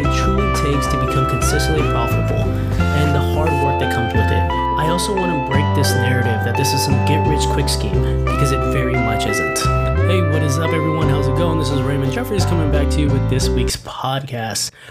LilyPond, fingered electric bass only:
\new Staff \with { instrumentName = "Fingered electric bass" } { \clef bass \time 4/4 \key c \major \tempo 4 = 88 c,2 c,8 b,,8 a,,8 g,,8 | f,2 f,8 c,4. | g,2 g,8 des,4 c,8~ | c,4. r8 c,8 g,4. |
g,,2 g,,8 d,8 a,,8 b,,8 | }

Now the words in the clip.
it truly takes to become consistently profitable and the hard work that comes with it. I also want to break this narrative that this is some get rich quick scheme because it very much isn't. Hey, what is up, everyone? How's it going? This is Raymond Jeffries coming back to you with this week's podcast.